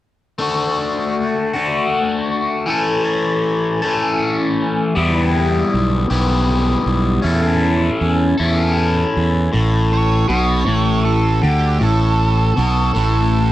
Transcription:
0.38 overdriven electric guitar A3 D4 F#4
1.53 overdriven electric guitar A3 D4 F#4
2.66 overdriven electric guitar E3 A3 C#4 A4
3.82 overdriven electric guitar E3 A3 C#4 A4
4.95 fingered electric bass E2, overdriven electric guitar G3 B3 E4 G4
5.74 fingered electric bass B1
6.10 fingered electric bass B1, overdriven electric guitar G3 B3 E4 G4
6.86 fingered electric bass B1
7.22 fingered electric bass E2, overdriven electric guitar C#4 E4 A4
8.01 fingered electric bass E2
8.38 fingered electric bass E2, overdriven electric guitar C#4 E4 A4
9.17 fingered electric bass E2
9.53 fingered electric bass A1, overdriven electric guitar A2
9.93 lead electric guitar C#5
10.28 fingered electric bass B1, overdriven electric guitar B2, lead electric guitar C#5
10.66 fingered electric bass A1, overdriven electric guitar A2
11.05 lead electric guitar A4
11.42 fingered electric bass D2, overdriven electric guitar D3, lead electric guitar G4
11.80 fingered electric bass A1, overdriven electric guitar A2, lead electric guitar A4
12.57 fingered electric bass B1, overdriven electric guitar B2
12.94 fingered electric bass A1, overdriven electric guitar A2

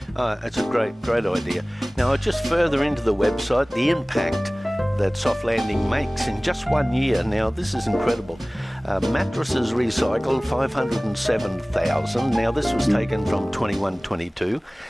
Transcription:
0.08 upright bass A1, brush sweep
0.56 upright bass A2, upright piano A3 C4 D#4 G4, snare, hi-hat pedal
1.03 upright bass D2, snare
1.35 snare
1.50 upright bass G#1, snare, hi-hat pedal
1.82 snare
1.97 upright bass G1, brush sweep, kick, crash
2.33 upright piano D#5
2.44 snare, hi-hat pedal
2.68 upright piano C#5
2.76 upright piano D5, snare
2.91 upright bass A#1, brush sweep
3.22 upright piano A#3 D4 F4 A4, snare
3.38 snare, hi-hat pedal
3.69 upright piano C5, muted upright bass stroke, snare
3.85 upright bass C2, upright piano C5, brush sweep
4.15 upright piano A#3 D4 E4 G4 D5, snare
4.31 upright bass G2, upright piano D5, snare, hi-hat pedal
4.65 upright piano E5
4.79 upright bass G1, upright piano C5, brush sweep
5.25 upright piano D5, snare, hi-hat pedal
5.57 upright piano G5, snare, ride
5.72 upright bass F1, upright piano A3 C4 D#4 G4, brush sweep
6.19 upright piano G5, snare, hi-hat pedal
6.66 upright bass C2, upright piano F5, brush sweep
7.14 snare, hi-hat pedal
7.46 upright bass D2
7.61 upright bass G1, brush sweep
7.75 upright piano G5
7.87 upright piano F5
7.93 upright piano A#3 D4 F4 A4 D#5
8.00 upright piano F5
8.08 snare, hi-hat pedal
8.40 upright bass A#1, snare
8.55 upright bass C2, brush sweep
9.02 upright piano A#3 D4 E4 A#4, snare, hi-hat pedal
9.17 upright bass G2, snare
9.33 upright bass C3, snare
9.48 upright bass F2, upright piano A3 C4 D#4 G4, brush sweep, snare
9.96 upright bass D#2, upright piano A3 C4 D#4 G4, snare, hi-hat pedal
10.01 upright piano A#4
10.29 upright piano G#4, snare
10.43 upright bass D2, brush sweep, snare
10.48 upright piano A4
10.79 upright piano A#4
10.91 upright bass C2, snare, hi-hat pedal
10.96 upright piano D5
11.25 upright piano D#5
11.38 upright bass A#1, brush sweep, snare
11.42 upright piano D5
11.70 upright piano D#5, kick
11.85 upright bass G#1, snare, hi-hat pedal
11.89 upright piano F5
12.17 upright piano G5, snare
12.31 upright bass A#1, upright piano G#5, brush sweep, snare
12.63 upright piano G#3 C4 D4 F4 F5
12.78 upright bass C2, upright piano D5, snare, hi-hat pedal
13.10 upright piano A4
13.25 upright bass F2, upright piano A3 C4 D#4 G4, brush sweep, snare
13.72 upright bass E2, snare, hi-hat pedal
14.04 muted upright bass stroke

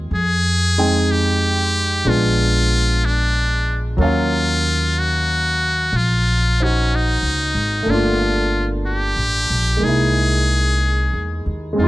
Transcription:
Already playing: grand piano G#3 C4 C#4 F4
0.11 upright bass F2
0.15 muted trumpet G#4
0.78 grand piano G#3 C4 D#4 G5
1.11 muted trumpet G4
2.05 upright bass A#1, grand piano G#3 B3 D4 F4
2.09 muted trumpet F4
3.05 muted trumpet D4
3.97 upright bass D#2, grand piano F#3 A#3 C#4
4.02 muted trumpet F4, grand piano F5
4.99 muted trumpet F#4
5.92 upright bass A#1, muted trumpet F4
6.60 muted trumpet C#4, grand piano D#4 F#4 C5
6.95 muted trumpet D#4
7.23 upright bass C#2
7.55 upright bass G#1
7.83 upright bass G1, grand piano A3 A#3
7.90 grand piano D4 F4, muted trumpet F4
8.86 muted trumpet G4
9.16 upright bass A1
9.50 upright bass A#1
9.77 grand piano G#3 A#3
9.83 upright bass C2, grand piano D#4, muted trumpet G#4
9.88 grand piano E4
11.13 upright bass E2
11.46 upright bass D#2
11.73 grand piano G#3 C4
11.78 upright bass F2, grand piano D#4, muted trumpet F4
11.84 grand piano F4

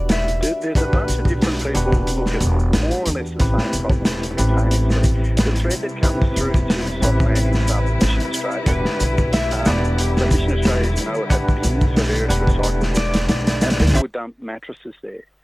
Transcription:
Already playing: upright bass E1, tine electric piano D4 F#4 G4 B4, electric slide guitar D5
0.09 electric slide guitar E5, snare, closed hi-hat, maracas
0.28 closed hi-hat
0.43 closed hi-hat, maracas
0.61 maracas
0.75 tine electric piano D4 F#4 G4 B4, electric slide guitar B4, kick, closed hi-hat, maracas
0.93 kick
1.08 upright bass B1, closed hi-hat, maracas
1.25 kick, maracas
1.41 snare, open hi-hat, maracas
1.59 closed hi-hat
1.74 upright bass E1, tine electric piano D4 F#4 G4 B4, closed hi-hat, maracas
1.92 kick, maracas
2.07 closed hi-hat, maracas
2.26 snare, maracas
2.40 upright bass E1, closed hi-hat, maracas
2.59 maracas
2.73 upright bass A1, snare, closed hi-hat, maracas
2.91 closed hi-hat
3.06 upright bass E2, closed hi-hat, maracas
3.26 maracas
3.39 upright bass A1, string section C3 G3 A3 E4, tine electric piano C4 E4 G4 B4, kick, closed hi-hat, maracas
3.58 snare
3.73 upright bass E1, closed hi-hat, maracas
3.90 kick, maracas
4.05 snare, closed hi-hat, maracas
4.23 closed hi-hat
4.37 upright bass A1, tine electric piano C4 E4 G4 B4, closed hi-hat, maracas
4.58 maracas
4.71 closed hi-hat, maracas
4.90 snare, maracas
5.04 kick, closed hi-hat, maracas
5.24 maracas
5.37 snare, closed hi-hat, maracas
5.56 closed hi-hat
5.70 closed hi-hat, maracas
5.89 maracas
6.03 tine electric piano C4 E4 G4 B4, string section B4, kick, closed hi-hat, maracas
6.22 kick
6.36 upright bass E1, closed hi-hat, maracas
6.54 kick, maracas
6.70 snare, open hi-hat, maracas
6.87 closed hi-hat
7.02 upright bass A1, tine electric piano C4 E4 G4 B4, closed hi-hat, maracas
7.20 kick, maracas
7.35 closed hi-hat, maracas
7.53 snare, maracas
7.67 closed hi-hat, maracas
7.86 maracas
8.01 upright bass A1, snare, closed hi-hat, maracas
8.20 closed hi-hat
8.33 closed hi-hat, maracas
8.51 maracas
8.66 upright bass E1, string section D3, tine electric piano D4 F#4 G4 B4, electric slide guitar B4, kick, closed hi-hat, maracas
8.85 snare
9.00 upright bass B1, closed hi-hat, maracas
9.18 kick, maracas
9.33 electric slide guitar E5, snare, closed hi-hat, maracas
9.51 closed hi-hat
9.65 upright bass E1, tine electric piano D4 G4 B4 F#5, electric slide guitar D5, snare, closed hi-hat, maracas
9.84 maracas
9.98 electric slide guitar G4, closed hi-hat, maracas
10.17 snare, maracas
10.31 kick, closed hi-hat, maracas
10.48 maracas
10.63 snare, closed hi-hat, maracas
10.83 closed hi-hat
10.96 closed hi-hat, maracas
11.14 maracas
11.30 string section A3, tine electric piano D4 G4 B4 F#5, kick, closed hi-hat, maracas
11.48 kick, maracas
11.63 upright bass B1, closed hi-hat, maracas
11.81 kick, maracas
11.96 snare, open hi-hat, maracas
12.16 closed hi-hat
12.28 upright bass E1, tine electric piano D4 G4 B4 F#5, closed hi-hat, maracas
12.47 kick, maracas
12.63 closed hi-hat, maracas
12.81 snare, maracas
12.95 electric slide guitar D5, snare, closed hi-hat, maracas
13.13 snare, closed hi-hat, maracas
13.29 upright bass B1, electric slide guitar D5, snare, closed hi-hat, maracas
13.47 snare, closed hi-hat
13.61 snare, closed hi-hat, maracas
13.70 snare, closed hi-hat
13.80 upright bass D2, snare, closed hi-hat, maracas
13.87 snare, closed hi-hat
13.94 upright bass A1, string section C3 G3 A3 E4, tine electric piano C4 E4 G4 C5, electric slide guitar E5, kick, closed hi-hat, maracas

